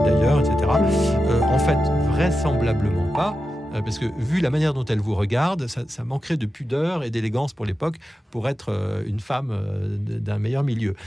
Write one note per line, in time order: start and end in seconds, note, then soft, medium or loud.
0.00 7.80 D2 medium
0.00 7.84 D3 medium
0.00 7.84 D4 medium
0.00 7.85 F4 medium
0.00 7.88 A4 medium
0.00 0.97 D5 medium
0.00 7.87 F5 medium
0.00 7.87 A6 medium
0.74 3.84 E5 medium
0.79 3.89 G3 medium
1.42 3.38 G5 medium
3.15 6.27 A5 medium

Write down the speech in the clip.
d'ailleurs, etc. Euh, en fait, vraisemblablement pas. Euh, parce que vu la manière dont elle vous regarde, ça, manquerait de pudeur et d'élégance pour l'époque pour être euh, une femme euh, d'un meilleur milieu.